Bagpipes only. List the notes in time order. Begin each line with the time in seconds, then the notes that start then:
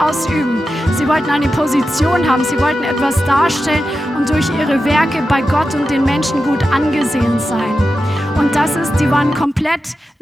Already playing: B4
0.10 C5
0.29 B4
0.67 A4
0.83 F#4 B4
1.06 A4
1.25 B4
1.40 A4 D5
1.58 D5
1.64 C5
1.82 A4
1.99 B4 D5
3.13 B4 D5
3.33 A4 D5
3.48 A4 B4
3.57 G4
3.76 B4
3.91 D5
3.96 A4
4.14 G4
4.34 F#4
4.52 E4
4.67 G4 A4
4.86 A4 B4
5.28 C5
5.44 C5 D5
5.64 A4 D5
5.83 B4 D5
6.01 C5 D5
6.21 C5 D5
6.44 B4
6.63 A4
6.78 B4
6.83 A4
7.20 D5
7.59 C5
7.80 B4
7.95 A4 D5
8.18 G4
8.36 B4
8.57 A4
8.76 G4
8.94 B4
9.10 C5 D5
9.33 D5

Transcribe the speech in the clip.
ausüben. Sie wollten eine Position haben. Sie wollten etwas darstellen und durch ihre Werke bei Gott und den Menschen gut angesehen sein. Und das ist, die waren komplett